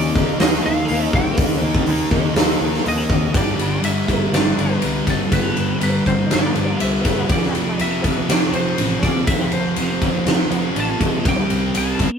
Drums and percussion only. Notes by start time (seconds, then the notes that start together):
0.15 kick
0.40 snare, open hi-hat
0.88 open hi-hat
1.13 kick
1.37 kick, open hi-hat
1.75 kick
1.87 open hi-hat
2.11 kick
2.36 snare, open hi-hat
2.74 snare
2.86 open hi-hat
3.10 kick
3.34 kick, ride
3.59 ride
3.84 ride
4.08 kick, ride
4.34 snare, ride
4.59 ride
4.82 ride
5.07 kick, ride
5.32 kick, ride
5.57 ride
5.81 ride
6.06 kick, ride
6.31 snare, ride
6.55 ride
6.80 ride
7.05 kick, ride
7.29 kick, ride
7.43 snare
7.55 ride
7.79 ride
8.04 kick, ride
8.29 snare, ride
8.53 ride
8.78 ride
9.03 kick, ride
9.27 kick, ride
9.52 ride
9.76 ride
10.02 kick, ride
10.26 snare, ride
10.51 ride
10.76 ride
11.01 kick, ride
11.25 kick, ride
11.50 ride
11.75 ride
11.99 kick, ride